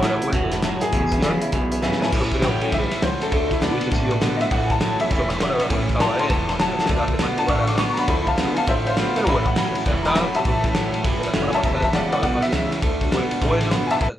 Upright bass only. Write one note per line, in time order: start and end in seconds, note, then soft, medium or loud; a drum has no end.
0.22 muted upright bass stroke medium
0.33 0.67 E1 medium
0.82 muted upright bass stroke medium
0.93 1.27 E1 loud
1.42 muted upright bass stroke medium
1.53 1.87 B1 loud
2.02 muted upright bass stroke medium
2.13 2.26 A1 loud
2.43 2.59 A1 medium
2.62 muted upright bass stroke medium
2.73 2.89 B1 medium
3.02 3.18 C#2 medium
3.21 muted upright bass stroke medium
3.32 3.66 D2 loud
3.81 muted upright bass stroke medium
3.92 4.26 A1 medium
4.41 muted upright bass stroke medium
4.51 4.85 A1 loud
5.00 muted upright bass stroke medium
5.11 5.45 E1 medium
5.59 muted upright bass stroke medium
5.70 6.04 A1 medium
6.19 muted upright bass stroke medium
6.30 6.64 E1 medium
6.78 muted upright bass stroke medium
6.89 7.23 D2 loud
7.38 muted upright bass stroke medium
7.48 7.83 A1 medium
7.97 muted upright bass stroke medium
8.08 8.42 D2 loud
8.57 muted upright bass stroke medium
8.68 9.02 A1 medium
9.16 muted upright bass stroke medium
9.27 9.61 A1 loud
9.75 muted upright bass stroke medium
9.86 10.20 E1 medium
10.34 muted upright bass stroke medium
10.45 10.59 A1 loud
10.76 10.91 A1 medium
10.94 muted upright bass stroke medium
11.05 11.21 G1 medium
11.23 muted upright bass stroke medium
11.34 11.50 F#1 medium
11.53 muted upright bass stroke medium
11.64 11.98 E1 loud
12.12 muted upright bass stroke medium
12.23 12.39 B1 loud
12.42 muted upright bass stroke medium
12.52 12.69 C#2 medium
12.82 13.16 D2 loud
13.30 muted upright bass stroke medium
13.41 13.75 A1 medium
13.90 muted upright bass stroke medium
14.01 14.11 A1 loud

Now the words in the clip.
habrá vuelto de, su lesión, pero yo creo que, hubiese sido un, mucho mejor haberlo dejado a él, ¿no? Y tal vez darle más lugar a, los chicos del club. Pero bueno, ya, ya está. Yo creo que, como dije la semana pasada, el mercado de pases fue bueno, hasta